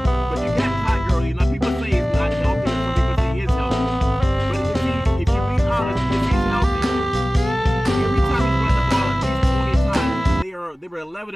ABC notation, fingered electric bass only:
X:1
M:4/4
L:1/16
Q:"Swing" 1/4=115
K:Gmix
V:1 name="Fingered electric bass" clef=bass
B,,,3 A,,, G,,,2 G,,,2 B,,,2 C,,2 D,,2 _B,,,2 | A,,,3 B,,, A,,,2 B,,,2 B,,,2 A,,,2 A,,,2 _A,,,2 | G,,,3 F,,, E,,,2 F,,,2 G,,,2 A,,,3 B,,, _A,,,2 | G,,,2 D,,4 B,,,4 B,,,2 G,,,2 _D,,2 |
C,,2 B,,,2 G,,,2 C,,2 B,,,2 C,,2 D,, z E,, _E,, |]